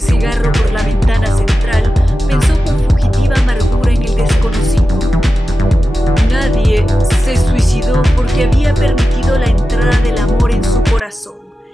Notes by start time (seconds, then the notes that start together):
Already playing: E3 D4 E4 G4 B4
0.09 E2, kick, closed hi-hat
0.20 E3, closed hi-hat
0.32 E1, open hi-hat
0.44 D3, closed hi-hat
0.55 D2, kick, clap, closed hi-hat
0.67 E1, closed hi-hat
0.79 E1 E3, clap, open hi-hat
0.91 E1 E2, closed hi-hat
1.02 E2, kick, closed hi-hat
1.14 F#2, open hi-hat
1.26 E1 G2, open hi-hat
1.38 E2, closed hi-hat
1.49 kick, clap, closed hi-hat
1.61 closed hi-hat
1.73 E1 E2, open hi-hat
1.85 E2, closed hi-hat
1.96 E2, kick, closed hi-hat
2.08 E3, closed hi-hat
2.20 E1, open hi-hat
2.31 D3, closed hi-hat
2.43 D2, kick, clap, closed hi-hat
2.55 E1, closed hi-hat
2.66 E1 E3, open hi-hat
2.78 E1 E2, closed hi-hat
2.90 E2, kick, closed hi-hat
3.02 F#2, closed hi-hat
3.13 E1 G2, open hi-hat
3.25 E2, closed hi-hat
3.36 kick, clap, closed hi-hat
3.49 closed hi-hat
3.60 E1 E2, open hi-hat
3.72 E2, closed hi-hat
3.84 E2, kick, closed hi-hat
3.96 E3, closed hi-hat
4.07 E1, open hi-hat
4.19 D3, closed hi-hat
4.30 D2, kick, clap, closed hi-hat
4.42 E1, closed hi-hat
4.54 E1 E3, clap, open hi-hat
4.66 E1 E2, closed hi-hat
4.77 E2, kick, closed hi-hat
4.89 F#2, open hi-hat
5.01 E1 E2, open hi-hat
5.13 E3, closed hi-hat
5.24 E2, kick, clap, closed hi-hat
5.36 closed hi-hat
5.48 E1 F#2, open hi-hat
5.60 G2, closed hi-hat
5.71 E2 F#4, kick, closed hi-hat
5.83 E3, closed hi-hat
5.95 E1, open hi-hat
6.06 D3, closed hi-hat
6.18 D2, kick, clap, closed hi-hat
6.30 E1, closed hi-hat
6.41 E1 E3, open hi-hat
6.53 E1 E2, closed hi-hat
6.65 E2, kick, closed hi-hat
6.77 F#2, closed hi-hat
6.88 E1 G2, open hi-hat
7.00 E2, closed hi-hat
7.11 kick, clap, closed hi-hat
7.24 closed hi-hat
7.35 E1 E2, open hi-hat
7.47 E2, closed hi-hat
7.59 E2, kick, closed hi-hat
7.71 E3, closed hi-hat
7.82 E1, open hi-hat
7.94 D3, closed hi-hat
8.05 D2, kick, clap, closed hi-hat
8.17 E1, closed hi-hat
8.29 E1 E3, clap, open hi-hat
8.41 E1 E2, closed hi-hat
8.52 E2, kick, closed hi-hat
8.64 F#2, open hi-hat
8.76 E1 G2, open hi-hat
8.88 E2, closed hi-hat
8.99 kick, clap, closed hi-hat
9.11 closed hi-hat
9.23 E1 E2, open hi-hat
9.35 E2, closed hi-hat
9.46 E2, kick, closed hi-hat
9.58 E3, closed hi-hat
9.70 E1, open hi-hat
9.81 D3, closed hi-hat
9.93 D2, kick, clap, closed hi-hat
10.05 E1, closed hi-hat
10.16 E1 E3, open hi-hat
10.28 E1 E2, closed hi-hat
10.40 E2, kick, closed hi-hat
10.52 F#2, closed hi-hat
10.63 E1 G2, open hi-hat
10.75 E2, closed hi-hat
10.86 kick, clap, closed hi-hat